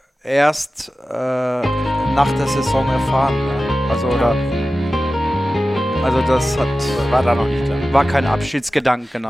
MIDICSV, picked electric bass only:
0, 0, Header, 1, 2, 480
1, 0, Start_track
1, 0, Key_signature, -4, "major"
1, 0, Tempo, 411805
1, 1912, Time_signature, 4, 2, 24, 8
1, 10534, End_track
2, 0, Start_track
2, 0, Title_t, "Picked electric bass"
2, 0, Program_c, 0, 34
2, 1922, Note_on_c, 0, 32, 86
2, 2325, Note_off_c, 0, 32, 0
2, 2394, Note_on_c, 0, 36, 80
2, 2596, Note_off_c, 0, 36, 0
2, 2633, Note_on_c, 0, 36, 76
2, 3039, Note_off_c, 0, 36, 0
2, 3106, Note_on_c, 0, 32, 73
2, 3311, Note_off_c, 0, 32, 0
2, 3343, Note_on_c, 0, 36, 82
2, 3549, Note_off_c, 0, 36, 0
2, 3582, Note_on_c, 0, 36, 80
2, 3789, Note_off_c, 0, 36, 0
2, 3822, Note_on_c, 0, 37, 83
2, 4232, Note_off_c, 0, 37, 0
2, 4304, Note_on_c, 0, 37, 79
2, 4544, Note_on_c, 0, 41, 79
2, 4562, Note_off_c, 0, 37, 0
2, 4749, Note_off_c, 0, 41, 0
2, 4784, Note_on_c, 0, 36, 87
2, 4989, Note_off_c, 0, 36, 0
2, 5020, Note_on_c, 0, 37, 80
2, 5227, Note_off_c, 0, 37, 0
2, 5263, Note_on_c, 0, 39, 91
2, 5469, Note_off_c, 0, 39, 0
2, 5500, Note_on_c, 0, 41, 76
2, 5707, Note_off_c, 0, 41, 0
2, 5742, Note_on_c, 0, 39, 101
2, 6152, Note_off_c, 0, 39, 0
2, 6218, Note_on_c, 0, 43, 78
2, 6426, Note_off_c, 0, 43, 0
2, 6464, Note_on_c, 0, 43, 84
2, 6874, Note_off_c, 0, 43, 0
2, 6941, Note_on_c, 0, 39, 76
2, 7148, Note_off_c, 0, 39, 0
2, 7183, Note_on_c, 0, 39, 85
2, 7389, Note_off_c, 0, 39, 0
2, 7425, Note_on_c, 0, 36, 84
2, 7631, Note_off_c, 0, 36, 0
2, 7661, Note_on_c, 0, 37, 90
2, 8074, Note_off_c, 0, 37, 0
2, 8141, Note_on_c, 0, 37, 83
2, 8349, Note_off_c, 0, 37, 0
2, 8387, Note_on_c, 0, 41, 86
2, 8593, Note_off_c, 0, 41, 0
2, 8632, Note_on_c, 0, 36, 93
2, 8836, Note_off_c, 0, 36, 0
2, 8879, Note_on_c, 0, 37, 80
2, 9080, Note_off_c, 0, 37, 0
2, 9110, Note_on_c, 0, 39, 78
2, 9316, Note_off_c, 0, 39, 0
2, 9357, Note_on_c, 0, 41, 74
2, 9560, Note_off_c, 0, 41, 0
2, 9597, Note_on_c, 0, 32, 89
2, 9819, Note_off_c, 0, 32, 0
2, 10534, End_track
0, 0, End_of_file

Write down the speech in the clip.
erst äh, nach der Saison erfahren. Ja. Also, oder, Ah, okay. also das hat, War- War da noch nicht klar. war kein Abschiedsgedanke, genau.